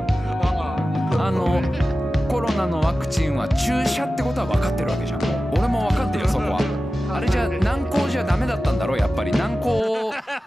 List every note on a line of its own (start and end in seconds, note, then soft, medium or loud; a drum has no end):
0.00 1.77 G#3 medium
0.00 1.78 C4 medium
0.00 1.75 D#4 medium
0.00 1.76 F#4 medium
0.00 1.78 F#4 medium
0.00 1.76 A#4 medium
0.00 1.77 C5 medium
0.00 0.11 F5 loud
0.08 0.36 G#1 medium
0.08 0.26 F#3 medium
0.08 0.26 C4 medium
0.08 0.26 D#4 medium
0.08 0.25 A#4 medium
0.08 1.13 F#5 loud
0.08 kick loud
0.08 closed hi-hat medium
0.26 0.62 F#3 soft
0.26 0.61 C4 soft
0.26 0.60 D#4 medium
0.26 0.59 A#4 medium
0.43 0.70 D#2 loud
0.43 kick medium
0.43 snare medium
0.60 0.95 F#3 soft
0.60 0.95 C4 medium
0.60 0.94 D#4 medium
0.60 0.93 A#4 medium
0.77 1.04 G#2 medium
0.77 high tom medium
0.95 1.12 F#3 soft
0.95 1.12 C4 soft
0.95 1.12 D#4 soft
0.95 1.12 A#4 soft
0.95 high tom medium
1.12 1.39 F#2 medium
1.12 1.46 G#2 medium
1.12 1.46 D#3 medium
1.12 1.46 F#3 medium
1.12 1.47 C4 medium
1.12 1.47 D#4 medium
1.12 1.48 A#4 loud
1.12 1.47 A#4 medium
1.12 clap medium
1.12 mid tom medium
1.46 1.73 C2 medium
1.46 1.64 F#3 medium
1.46 1.64 C4 medium
1.46 1.64 D#4 medium
1.46 1.63 A#4 medium
1.46 1.79 C5 medium
1.46 floor tom loud
1.63 1.80 F#3 soft
1.63 1.82 C4 soft
1.63 1.80 D#4 medium
1.63 1.81 A#4 soft
1.63 floor tom medium
1.77 2.08 C#2 loud
1.77 2.13 C#3 medium
1.77 4.50 D#3 medium
1.77 2.14 F3 medium
1.77 4.50 G#3 medium
1.77 4.48 D#4 medium
1.77 4.50 D#4 medium
1.77 4.50 F4 medium
1.77 4.49 F4 medium
1.77 4.50 G#4 medium
1.77 2.44 C#5 loud
1.77 kick loud
1.77 closed hi-hat medium
1.82 2.15 D#4 medium
1.82 4.51 D#5 medium
2.14 2.42 C#2 loud
2.14 2.48 C#3 medium
2.14 2.48 F3 medium
2.14 2.49 D#4 medium
2.14 kick loud
2.14 closed hi-hat medium
2.48 2.76 D#2 medium
2.48 2.81 C#3 medium
2.48 2.82 F3 medium
2.48 2.83 C4 medium
2.48 2.84 D#4 medium
2.48 2.83 D#5 loud
2.48 snare loud
2.48 clap medium
2.48 closed hi-hat loud
2.82 3.10 C2 medium
2.82 3.00 C#3 medium
2.82 3.00 F3 medium
2.82 3.01 C4 medium
2.82 2.98 D#4 medium
2.82 3.53 C#5 loud
2.82 kick loud
2.82 clap medium
2.82 closed hi-hat medium
2.99 3.35 F3 soft
2.99 3.33 D#4 medium
3.17 3.44 G#1 medium
3.17 kick medium
3.17 closed hi-hat medium
3.34 3.69 F3 soft
3.34 3.68 C4 medium
3.34 3.66 D#4 medium
3.50 3.92 C#2 loud
3.50 4.22 F5 loud
3.50 kick loud
3.50 closed hi-hat medium
3.67 3.84 F3 soft
3.67 3.84 C4 soft
3.67 3.84 D#4 soft
3.84 4.17 C#3 medium
3.84 4.18 F3 medium
3.84 4.19 C4 medium
3.84 4.20 D#4 medium
3.84 snare loud
3.84 clap medium
3.84 closed hi-hat loud
4.18 4.47 C#2 medium
4.18 4.36 C#3 medium
4.18 4.36 F3 medium
4.18 4.35 C4 medium
4.18 4.34 D#4 medium
4.18 4.56 D#5 loud
4.18 open hi-hat medium
4.35 4.53 F3 soft
4.35 4.54 C4 soft
4.35 4.53 D#4 medium
4.51 4.81 A#1 loud
4.51 4.85 A#2 medium
4.51 4.86 F#3 medium
4.51 7.24 G#3 medium
4.51 4.87 G#3 medium
4.51 7.25 A#3 medium
4.51 6.54 D4 medium
4.51 7.25 D4 medium
4.51 4.88 D4 medium
4.51 6.55 F#4 medium
4.51 6.55 G#4 medium
4.51 4.89 D5 loud
4.51 kick loud
4.51 closed hi-hat medium
4.56 6.56 D5 medium
4.87 5.15 A#1 medium
4.87 5.20 A#2 medium
4.87 5.20 F#3 medium
4.87 5.21 G#3 medium
4.87 5.21 D4 medium
4.87 5.22 E5 loud
4.87 closed hi-hat medium
5.21 5.50 C#2 medium
5.21 5.53 A#2 medium
5.21 5.54 F#3 medium
5.21 5.55 G#3 medium
5.21 5.55 D4 medium
5.21 5.55 E5 loud
5.21 snare loud
5.21 clap medium
5.21 closed hi-hat loud
5.54 5.84 A#1 medium
5.54 5.72 A#2 medium
5.54 5.73 F#3 medium
5.54 5.71 G#3 medium
5.54 5.70 D4 medium
5.54 6.55 F#5 loud
5.54 kick loud
5.54 closed hi-hat medium
5.71 6.08 F#3 soft
5.71 6.06 G#3 medium
5.71 6.05 D4 medium
5.90 6.18 F#2 medium
5.90 kick medium
5.90 snare soft
5.90 closed hi-hat medium
6.06 6.41 F#3 soft
6.06 6.40 G#3 medium
6.06 6.39 D4 medium
6.25 6.52 D2 loud
6.25 kick medium
6.25 closed hi-hat medium
6.40 6.55 F#3 soft
6.40 6.56 G#3 medium
6.40 6.57 D4 medium
6.56 6.86 C#2 medium
6.56 6.90 A#2 medium
6.56 6.91 F#3 medium
6.56 6.92 G#3 loud
6.56 7.27 D4 medium
6.56 6.92 D4 loud
6.56 7.26 F#4 medium
6.56 7.28 G#4 medium
6.56 7.28 C#5 medium
6.56 snare loud
6.56 closed hi-hat loud
6.60 clap medium
6.91 7.21 C#2 medium
6.91 7.09 A#2 medium
6.91 7.10 F#3 medium
6.91 7.10 G#3 medium
6.91 7.08 D4 medium
6.91 open hi-hat soft
7.09 7.26 F#3 soft
7.09 7.27 G#3 soft
7.09 7.27 D4 soft
7.26 7.55 D#2 loud
7.26 7.59 D#3 medium
7.26 9.80 D#3 medium
7.26 7.60 F#3 medium
7.26 9.80 C#4 medium
7.26 7.61 C#4 medium
7.26 9.80 D#4 medium
7.26 9.80 F4 medium
7.26 7.62 F4 medium
7.26 9.80 F#4 medium
7.26 9.80 A#4 medium
7.26 7.76 C#5 loud
7.26 9.80 F5 medium
7.26 kick loud
7.26 closed hi-hat medium
7.30 9.80 C#5 medium
7.60 7.89 D#2 medium
7.60 7.93 D#3 medium
7.60 7.96 F#3 medium
7.60 7.94 C#4 medium
7.60 7.94 F4 medium
7.60 kick loud
7.60 closed hi-hat loud
7.80 7.95 D#5 medium
7.94 8.23 F2 loud
7.94 8.27 D#3 medium
7.94 8.29 C#4 medium
7.94 8.29 F4 medium
7.94 8.66 D#5 loud
7.94 snare loud
7.94 clap medium
7.94 closed hi-hat loud
8.28 8.58 C#2 loud
8.28 8.46 D#3 medium
8.28 8.46 F#3 medium
8.28 8.45 C#4 medium
8.28 8.44 F4 medium
8.28 kick loud
8.28 clap medium
8.28 closed hi-hat medium
8.45 8.80 F#3 soft
8.45 8.80 C#4 medium
8.45 8.78 F4 medium
8.64 8.92 A#1 medium
8.64 9.19 C#5 loud
8.64 kick medium
8.64 closed hi-hat loud
8.79 9.16 F#3 soft
8.79 9.14 C#4 medium
8.79 9.13 F4 medium
8.99 9.26 D#2 medium
8.99 kick loud
8.99 closed hi-hat medium
9.14 9.30 F#3 soft
9.14 9.31 C#4 soft
9.14 9.31 F4 medium
9.14 9.70 D#5 loud
9.31 9.60 C#2 medium
9.31 9.63 D#3 medium
9.31 9.64 F#3 medium
9.31 9.66 C#4 medium
9.31 9.67 F4 medium
9.31 snare loud
9.31 clap medium
9.31 closed hi-hat loud
9.65 9.80 F#1 medium
9.65 9.80 D#3 medium
9.65 9.80 F#3 medium
9.65 9.80 C#4 medium
9.65 9.80 F4 medium
9.65 9.80 C#5 loud
9.65 open hi-hat soft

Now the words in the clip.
ああの、コロナのワクチンは注射ってことは分かってるわけじゃん、もう。俺も分かってるよ、 そこは。あれじゃ、軟膏じゃダメだったんだろう、やっぱり。軟膏を、